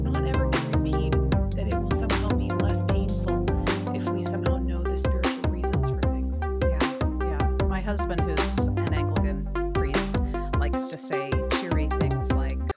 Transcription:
Already playing: C3 D#3 C4 D#4 G4
0.05 D#2
0.14 C4 G4, closed hi-hat
0.19 C2
0.34 C2 D#4 C5, kick, closed hi-hat
0.54 C3 C4, snare, clap, closed hi-hat
0.73 C2 D#3 D#4, kick, closed hi-hat
0.93 D#3 G4, closed hi-hat
1.12 C2 C3 G4, kick, closed hi-hat
1.32 G1 G2 G3, kick, closed hi-hat
1.52 F3, closed hi-hat
1.62 D2
1.71 B3 F4, closed hi-hat
1.76 G1
1.91 B1 D4 G4, kick, closed hi-hat
2.11 G2 G3, snare, clap, closed hi-hat
2.30 G2 F3 B3, kick, closed hi-hat
2.50 F3 F4, closed hi-hat
2.60 G2, kick
2.69 G2 F4, closed hi-hat
2.89 G1 G2 G3, kick, closed hi-hat
3.08 F3, open hi-hat
3.28 B3 F4, closed hi-hat
3.48 G1 D4 G4, kick, closed hi-hat
3.67 G2 G3, snare, clap, closed hi-hat
3.87 F3 B3, closed hi-hat
4.06 F3 F4, closed hi-hat
4.26 G2 F4, closed hi-hat
4.46 C2 C4, kick
4.85 G4
5.05 C2 C5, kick
5.24 C4, snare, clap
5.44 C2 D#4, kick
5.64 G4
5.73 C3, kick
5.83 G4
5.93 B1
6.03 C2 C4, kick
6.32 D#2
6.42 G4
6.47 C2
6.61 C2 C5, kick
6.81 C4, snare, clap
7.01 C2 D#4, kick
7.20 G4
7.40 C2 G4, kick
7.60 G1 G3, kick
7.89 D2
7.99 F4
8.04 G1
8.18 B1 G4, kick
8.38 G3, snare, clap
8.58 G2 B3, kick
8.77 F4
8.87 G2, kick
8.97 F4
9.16 G1 G3, kick
9.55 F4
9.75 G1 G4, kick
9.95 F1 G3, snare, clap
10.05 G1
10.14 G1 B3, kick
10.34 F4
10.53 C2 F4, kick
10.73 C4, closed hi-hat
10.93 closed hi-hat
11.12 G4, closed hi-hat
11.32 C2 C5, kick, closed hi-hat
11.52 C4, snare, clap, closed hi-hat
11.71 C2 D#4, kick, closed hi-hat
11.91 G4, closed hi-hat
12.01 C3, kick
12.11 G4, closed hi-hat
12.20 B1
12.30 C2 C4, kick, closed hi-hat
12.50 closed hi-hat
12.60 D#2

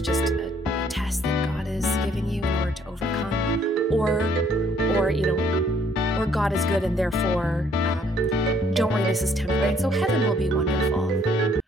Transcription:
0.07 C#2 C#4 E4 A4
0.23 E4 G#4
0.37 E1
0.65 B1 B3 E4 G#4
0.96 B1
1.24 D2 B3 D4 F#4
1.54 F#1
1.83 C#2 A3 C#4 F#4
2.13 A1
2.42 C#2 A3 C#4 E4
2.73 E1
3.01 G#1 G#3 B3 E4
3.31 A1 A3 C#4 E4
3.47 C#4 E4
3.62 E4 G#4
3.76 E4 A4
3.90 D2
4.06 G#4 B4
4.19 E2 A3 D4 E4
4.36 G#4 B4
4.49 A1 E4 A4
4.78 A1 A3 D4 E4 A4
4.95 G#4 B4
5.08 D2
5.24 F#4 A4
5.37 E2 A3 D4 E4
5.53 D4 F#4
5.67 A1
5.96 A1 A3 D4 F#4 A5
6.10 E5
6.26 D2
6.54 E2 A3 D4 E4
6.84 A1
7.13 A1 A3 D4 E4
7.43 D2
7.73 E2 A3 D4 E4
8.03 A1
8.17 F#4 A4
8.31 A1 A3 D4 F#4
8.46 A4 C#5
8.62 F#2
8.76 B4 D5
8.90 A2 A3 C#4 F#4
9.05 A4 C#5
9.20 C#2
9.48 C#2 A3 C#4 F#4 A4 C#5
9.63 B4 D5
9.79 F#2
9.92 A4 C#5
10.07 A2 A3 C#4 F#4 G#4 B4
10.22 F#4 A4
10.38 C#2
10.51 D4 F#4
10.66 C#2 A3 C#4 F#4
10.80 F#4 A4
10.96 F#2
11.09 G#4 B4
11.24 A2 A3 C#4 F#4 A4
11.39 E4 G#4
11.53 C#2 F#4 A4

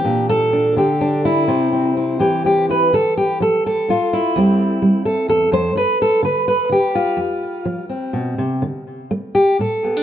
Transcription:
Already playing: G4
0.04 A#2 D4
0.29 A4
0.53 D4
0.77 D3 G4
1.01 D4
1.25 E4
1.48 C3 C4
1.72 C4
1.97 C4
2.19 E3 G4
2.45 C4 G4
2.69 E4 B4
2.93 D3 A4
3.17 G4
3.40 F3 A4
3.66 A4
3.88 A2 F4
4.13 E4
4.36 E2 G3 C4
4.82 G3
5.05 A4
5.28 E2 A4
5.52 F2 C5
5.75 G2 B4
6.02 A4
6.23 D3 B4
6.48 B4
6.69 D3 G4
6.95 F4
7.17 F2
7.65 F3
7.89 C4
8.13 B2
8.38 C3
8.62 D3
9.11 A3
9.35 G4
9.59 A2 A4
9.84 B3
9.97 D4

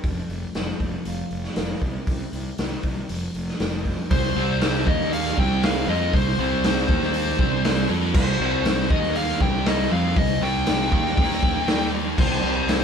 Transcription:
0.04 F1 F2, kick, open hi-hat
0.29 F1 A3, open hi-hat
0.55 F1 F3, snare, open hi-hat
0.80 F1 C4, kick, open hi-hat
1.05 F1 F4, open hi-hat
1.31 F1 A3, open hi-hat
1.44 snare
1.56 F1 F4, snare, open hi-hat
1.81 C2 C3, kick, open hi-hat
2.07 C2 C3, kick, open hi-hat
2.33 C2 G3, open hi-hat
2.58 C2 D#3, snare, open hi-hat
2.83 C2 C4, kick, open hi-hat
3.09 F1 F2, open hi-hat
3.34 F1 A3, open hi-hat
3.48 snare
3.60 F1 F4, snare, open hi-hat
3.85 C4, kick, open hi-hat
4.11 C2 C3 G3 C5, kick, open hi-hat
4.36 C2 C3 G3 C4
4.61 snare, open hi-hat
4.87 D#2 D#3 A#3 D#4 D#5, kick
5.01 snare
5.13 F5, open hi-hat
5.26 snare
5.37 C2 C3 G3 C4 G5, kick
5.63 F5, snare, open hi-hat
5.88 F2 F3 C4 F4 D#5
6.13 C2 C3 G3 C5, kick, open hi-hat
6.39 C2 C3 G3 C4 C5
6.64 snare, open hi-hat
6.89 D#2 D#3 A#3 D#4, kick
7.02 snare
7.14 open hi-hat
7.39 C2 C3 G3 C4, kick
7.64 snare, open hi-hat
7.88 F2 F3 C4 F4
8.14 C2 C3 G3 C5, kick, crash
8.39 C2 C3 G3 C4
8.65 snare, open hi-hat
8.90 D#2 D#3 A#3 D#4 D#5, kick
9.03 snare
9.15 F5, open hi-hat
9.29 snare
9.40 C2 C3 G3 C4 G5, kick
9.66 D#5, snare, open hi-hat
9.91 F2 F3 C4 F4 F5
10.16 C2 C3 G3 D#5, kick, open hi-hat
10.41 C2 C3 G3 C4 G5
10.66 snare, open hi-hat
10.91 D#2 D#3 A#3 D#4, kick
11.06 snare
11.17 D#2 D#3 A#3 D#4, kick, open hi-hat
11.31 snare
11.43 kick
11.68 snare, open hi-hat
12.18 C2 C3 G3 C5, kick, crash
12.43 C2 C3 G3 C4
12.69 snare, open hi-hat

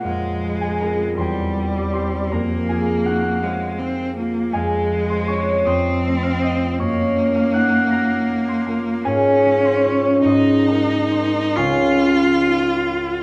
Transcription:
Already playing: F#5 F6
0.04 F2 G#3 F4 F5
0.09 C5
0.43 G#3
0.61 G#4 G#5
0.80 C4 F4 A#4 A#5
1.17 E2 G3 C5 G5 C6
1.56 G3
1.75 D5 D6
1.93 C4 G4 C5 C6
2.32 F2 A#3 A#4 A#5
2.69 F4 G#4 G#5
3.06 D#4 F#4 F#5
3.42 G#3 F4 C5 F5
3.79 G#3 C4
4.16 A#3 F4
4.53 F2 G#3 G#4 F5 G#5
4.91 G#3
5.10 C5 C6
5.28 C4 F4 C#5 C#6
5.65 F2 C4 D#5 C6 D#6
6.06 A3
6.23 F5 F6
6.42 C4 F4 D#5 D#6
6.78 F#2 A#3 C#5 A#5 C#6
7.18 F4
7.35 F5 F6
7.54 D#4 F#5 F#6
7.90 F4 A#5 F#6 A#6
8.31 A#3
8.48 C6 C7
8.67 F4 A#4 A#5
9.05 G#2 C#4 G#4 F5 G#5
9.46 G#3
9.65 C5 C6
9.85 C#4 F4 C#5 C#6
10.24 G#2 D#4 D#5 D#6
10.29 C6
10.68 G#3 A#4 A#5
11.12 C4 D#4 C5 C6
11.56 C#2 F4 C#5 G#5 C#6
12.02 F4
12.47 D#4
12.91 F4

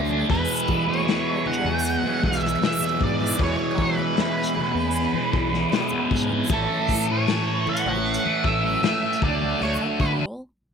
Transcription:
Already playing: D2 F#3 A3 D4 A4
0.10 A3 D4, high conga
0.29 E2 B2 E3 G#3 B3 G#4 B4, kick, open hi-hat
0.69 E3, kick
0.87 B2 E3 C#5, high conga
1.06 E2 B2 E3, snare, open hi-hat
1.45 E2 B2 E3 F#5, low conga
1.64 E2, muted distorted electric guitar stroke, low conga
1.85 open hi-hat
2.03 B2 E3, high conga
2.22 B1 E2 B2 E3 E5, kick
2.42 muted distorted electric guitar stroke, snare
2.60 E2 B2 E3, snare, open hi-hat, high conga
2.65 E5
2.79 B2 E3, snare
3.01 G#2 D5, kick, high conga
3.18 B2 E3, high conga
3.36 E2 B2 E3 C#4, kick, open hi-hat
3.44 C#5
3.77 E3, kick
3.82 B4
3.97 B2 E3, high conga
4.14 E2 B2 E3, snare, open hi-hat
4.22 B4
4.55 E2 B2 E3, low conga
4.74 E2, muted distorted electric guitar stroke
4.95 open hi-hat
5.12 B2 E3, high conga
5.32 B1 E2 B2 E3, kick
5.51 muted distorted electric guitar stroke, snare
5.72 E2 B2 E3, snare, open hi-hat, high conga
5.90 B2 E3
6.11 G#2, kick, high conga, low conga
6.29 B2 E3, high conga
6.48 A1 A2 E3 A3 A4, kick, open hi-hat
6.53 A4
6.88 A2, kick
7.07 E3 A3
7.12 C#5
7.27 A2 E3 A3, snare, open hi-hat
7.65 A2 E3 A3 F#5, low conga
7.85 A1, muted distorted electric guitar stroke, low conga
8.06 open hi-hat
8.23 E3 A3, high conga
8.44 A1 A2 E3 A3 E5, kick
8.63 muted distorted electric guitar stroke
8.82 A2 E3 A3 E5, snare, open hi-hat, high conga
9.02 E3 A3
9.21 D2 D3 F#3 A3 D4 D5, kick, high conga, low conga
9.41 A3 D4, high conga
9.60 D2 D3 A3 D4 C#5, open hi-hat
10.00 D3 B4, kick
10.19 A3 D4, high conga

